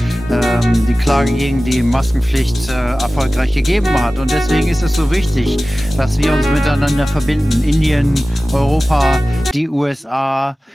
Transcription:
0.00 2.66 A#1 medium
0.10 open hi-hat soft
0.10 maracas soft
0.30 0.43 A#3 medium
0.30 0.43 C#4 medium
0.30 0.43 E4 medium
0.30 0.43 G#4 medium
0.30 open hi-hat soft
0.42 0.55 F#4 medium
0.42 open hi-hat medium
0.42 maracas medium
0.62 0.70 F#4 medium
0.62 maracas medium
0.74 open hi-hat soft
0.74 maracas soft
0.94 open hi-hat soft
1.07 1.35 A#3 medium
1.07 1.35 C#4 medium
1.07 1.35 E4 medium
1.07 1.35 G#4 loud
1.07 open hi-hat medium
1.07 maracas medium
1.27 open hi-hat soft
1.27 maracas soft
1.39 open hi-hat soft
1.39 maracas soft
1.59 open hi-hat soft
1.72 open hi-hat medium
1.72 maracas medium
1.91 open hi-hat soft
1.91 maracas soft
1.99 open hi-hat soft
2.04 open hi-hat soft
2.04 maracas soft
2.10 open hi-hat soft
2.23 open hi-hat soft
2.36 open hi-hat medium
2.36 maracas medium
2.55 maracas soft
2.68 7.82 G#1 medium
2.68 open hi-hat soft
2.68 maracas soft
2.87 open hi-hat soft
3.00 open hi-hat medium
3.00 maracas medium
3.20 open hi-hat soft
3.20 maracas medium
3.32 open hi-hat soft
3.32 maracas soft
3.52 open hi-hat soft
3.65 open hi-hat medium
3.65 maracas medium
3.84 4.00 F#4 medium
3.84 open hi-hat soft
3.84 maracas medium
3.97 open hi-hat soft
3.97 maracas soft
4.16 open hi-hat soft
4.29 4.42 F#4 medium
4.29 open hi-hat medium
4.29 maracas medium
4.49 4.62 B3 medium
4.49 4.62 D#4 medium
4.49 4.57 F#4 medium
4.49 4.62 F#4 medium
4.49 4.62 G#4 medium
4.49 open hi-hat soft
4.49 maracas soft
4.61 open hi-hat soft
4.61 maracas soft
4.81 open hi-hat soft
4.94 open hi-hat medium
4.94 maracas medium
5.13 open hi-hat soft
5.13 maracas soft
5.26 open hi-hat soft
5.26 maracas soft
5.45 5.59 B3 medium
5.45 5.59 D#4 medium
5.45 5.59 F#4 medium
5.45 5.59 G#4 medium
5.45 open hi-hat soft
5.58 open hi-hat medium
5.58 maracas medium
5.68 open hi-hat medium
5.78 open hi-hat soft
5.78 maracas soft
5.84 open hi-hat soft
5.90 open hi-hat soft
5.90 maracas soft
6.10 open hi-hat soft
6.23 6.51 B3 medium
6.23 6.51 D#4 medium
6.23 6.39 D#4 medium
6.23 6.51 F#4 medium
6.23 6.51 G#4 loud
6.23 open hi-hat medium
6.23 maracas medium
6.42 6.51 C#4 medium
6.42 open hi-hat soft
6.42 maracas soft
6.55 6.68 C#4 medium
6.55 open hi-hat soft
6.55 maracas soft
6.75 open hi-hat soft
6.87 open hi-hat medium
6.87 maracas medium
7.07 open hi-hat soft
7.07 maracas soft
7.20 open hi-hat soft
7.20 maracas soft
7.39 open hi-hat soft
7.51 open hi-hat medium
7.51 maracas medium
7.72 open hi-hat soft
7.72 maracas soft
7.84 9.51 A#1 medium
7.84 open hi-hat soft
7.84 maracas soft
8.04 open hi-hat soft
8.16 open hi-hat medium
8.16 maracas medium
8.36 open hi-hat soft
8.36 maracas soft
8.49 open hi-hat soft
8.49 maracas soft
8.68 open hi-hat soft
8.80 open hi-hat medium
8.80 maracas medium
9.00 9.17 F#4 medium
9.00 open hi-hat soft
9.00 maracas soft
9.13 open hi-hat soft
9.13 maracas soft
9.33 open hi-hat soft
9.36 open hi-hat soft
9.40 open hi-hat soft
9.43 9.51 F#4 medium
9.43 open hi-hat soft
9.43 maracas medium
9.46 open hi-hat medium

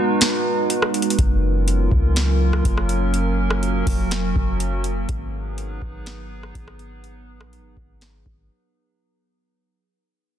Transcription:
0.00 1.15 G#3 medium
0.00 1.15 B3 medium
0.00 1.15 D#4 medium
0.00 1.15 F#4 medium
0.00 1.15 B4 loud
0.21 snare loud
0.21 closed hi-hat medium
0.70 closed hi-hat medium
0.82 cross-stick medium
0.94 closed hi-hat medium
1.02 closed hi-hat medium
1.10 closed hi-hat medium
1.18 1.89 F#1 loud
1.18 8.95 F#3 medium
1.18 5.05 A#3 medium
1.18 5.05 C#4 medium
1.18 3.12 F4 medium
1.18 5.05 A#4 loud
1.18 kick loud
1.18 closed hi-hat medium
1.68 closed hi-hat medium
1.92 2.62 C#2 loud
1.92 kick loud
2.16 snare loud
2.16 closed hi-hat medium
2.53 cross-stick medium
2.65 3.83 F#1 loud
2.65 kick loud
2.65 closed hi-hat medium
2.77 cross-stick medium
2.89 closed hi-hat medium
3.14 5.07 F#4 medium
3.14 closed hi-hat medium
3.50 cross-stick loud
3.63 closed hi-hat medium
3.87 4.34 F1 loud
3.87 kick loud
3.87 open hi-hat medium
4.11 snare loud
4.11 closed hi-hat medium
4.36 5.06 F#1 loud
4.36 kick loud
4.60 closed hi-hat medium
4.84 closed hi-hat medium
5.09 5.79 G#1 loud
5.09 8.95 B3 medium
5.09 8.95 D#4 medium
5.09 8.95 G#4 medium
5.09 8.95 B4 loud
5.09 kick loud
5.09 closed hi-hat medium
5.58 closed hi-hat medium
5.82 6.52 G#1 loud
5.82 kick loud
6.06 snare loud
6.06 closed hi-hat medium
6.43 cross-stick medium
6.55 7.42 G#1 loud
6.55 kick loud
6.55 closed hi-hat medium
6.68 cross-stick loud
6.79 closed hi-hat medium
7.04 closed hi-hat medium
7.40 7.60 A#1 loud
7.40 cross-stick loud
7.53 closed hi-hat medium
7.59 7.76 G#1 loud
7.77 8.24 G#1 loud
7.77 kick loud
8.01 snare loud
8.01 closed hi-hat medium
8.26 8.49 G#1 loud
8.26 kick medium

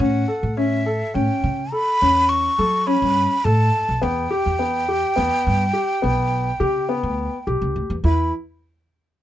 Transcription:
0.00 0.22 A2 medium
0.00 0.23 C#4 medium
0.00 0.59 F#5 medium
0.28 0.51 A4 medium
0.43 1.00 A2 medium
0.57 0.80 C#4 medium
0.57 1.16 E5 medium
0.86 1.09 A4 medium
1.14 1.26 A2 medium
1.14 1.61 C#4 medium
1.14 1.74 G5 medium
1.44 1.66 C#3 medium
1.72 1.95 A4 medium
1.72 2.31 B5 medium
2.01 2.47 E2 medium
2.01 2.47 C#4 medium
2.29 2.88 C#6 medium
2.58 2.93 F#3 medium
2.58 2.82 A4 medium
2.87 3.33 C#4 medium
2.87 3.46 B5 medium
3.02 3.25 G2 medium
3.44 3.68 A2 medium
3.44 3.91 A4 medium
3.44 4.04 A5 medium
3.89 4.00 B1 medium
4.02 4.25 E2 medium
4.02 4.25 B3 medium
4.02 7.47 G5 medium
4.31 4.54 G4 medium
4.46 5.03 E2 medium
4.59 4.82 B3 medium
4.88 5.12 G4 medium
5.16 5.29 E2 medium
5.16 5.63 B3 medium
5.47 5.69 G2 medium
5.73 5.97 G4 medium
6.02 6.49 B1 medium
6.02 6.49 B3 medium
6.60 6.95 C#3 medium
6.60 6.83 G4 medium
6.89 7.35 B3 medium
7.03 7.27 D2 medium
7.47 7.60 B1 medium
7.47 7.93 G4 medium
7.62 7.74 C#2 medium
7.76 7.89 D2 medium
7.90 8.03 E2 medium
8.04 8.31 E2 medium
8.04 8.31 E4 medium
8.04 8.32 B5 medium

